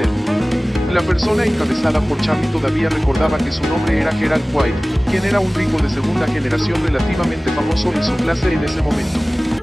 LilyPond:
<<
  \new Staff \with { instrumentName = "Synth stab" } { \time 4/4 \key gis \minor \tempo 4 = 125 r4. <b fis' gis'>8 r2 | r2 r8 <b fis' gis'>4 <b fis' gis'>8 | r4. <b fis' gis'>8 r2 | r2 r8 <b fis' gis'>4 <b fis' gis'>8 |
r4. <b fis' gis'>8 r2 | }
  \new Staff \with { instrumentName = "Alto saxophone" } { \time 4/4 \key gis \minor r8 dis'16 b16 b16 r2 r8. | r8. fis'16 fis'16 r2 r8. | cis'16 cis'16 r2. r8 | r8. fis'16 fis'16 r2 r8. |
r8 dis'16 b16 b16 r2 r8. | }
  \new Staff \with { instrumentName = "Picked electric bass" } { \clef bass \time 4/4 \key gis \minor gis16 r16 gis16 fis16 r8 dis'16 gis16 dis'16 r16 gis16 fis16 r8 dis'8 | gis16 r16 gis16 fis16 r8 dis'16 gis16 dis'16 r16 gis16 fis16 r8 dis'8 | gis16 r16 gis16 fis16 r8 dis'16 gis16 dis'16 r16 gis16 fis16 r8 dis'8 | gis16 r16 gis16 fis16 r8 dis'16 gis16 dis'16 r16 gis16 fis16 r8 dis'8 |
gis16 r16 gis16 fis16 r8 dis'16 gis16 dis'16 r16 gis16 fis16 r8 dis'8 | }
  \new Staff \with { instrumentName = "Picked electric bass" } { \clef bass \time 4/4 \key gis \minor gis,8. b,,4 dis,4.~ dis,16 r16 gis,,16 | gis,,2 gis,,8 dis,4~ dis,16 gis,16~ | gis,8. b,,4 dis,16 b,,8 gis,,4. | gis,,2 gis,,8 dis,4~ dis,16 gis,16~ |
gis,8. b,,4 dis,4.~ dis,16 r16 gis,,16 | }
  \new DrumStaff \with { instrumentName = "Drums" } \drummode { \time 4/4 <bd cymr>16 sn16 cymr16 sn16 <cymr sn>16 sn16 <bd cymr>8 cymr16 bd16 <hho sn>8 <cymr sn>32 <cymr sn>32 <cymr sn>32 <cymr sn>32 <cymr sn>32 <cymr sn>32 <cymr sn>32 <cymr sn>32 | <bd cymr>16 sn16 <cymr sn>16 sn16 <cymr sn>16 sn16 cymr8 cymr16 bd16 <bd cymr>16 sn16 <cymr sn>8 <cymr sn>16 sn16 | <bd cymr>16 sn16 cymr16 sn16 <cymr sn>16 sn16 <bd cymr>8 cymr16 bd16 <hho sn>8 <cymr sn>16 sn16 cymr16 sn16 | <bd cymr>16 sn16 <cymr sn>16 sn16 <cymr sn>16 sn16 cymr8 cymr16 bd16 <bd cymr>16 sn16 <cymr sn>8 <cymr sn>16 sn16 |
<bd cymr>16 sn16 cymr16 sn16 <cymr sn>16 sn16 <bd cymr>8 cymr16 bd16 <hho sn>8 <cymr sn>32 <cymr sn>32 <cymr sn>32 <cymr sn>32 <cymr sn>32 <cymr sn>32 <cymr sn>16 | }
>>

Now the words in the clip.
él. La persona encabezada por Charlie todavía recordaba que su nombre era Gerald White, quien era un rico de segunda generación relativamente famoso en su clase en ese momento.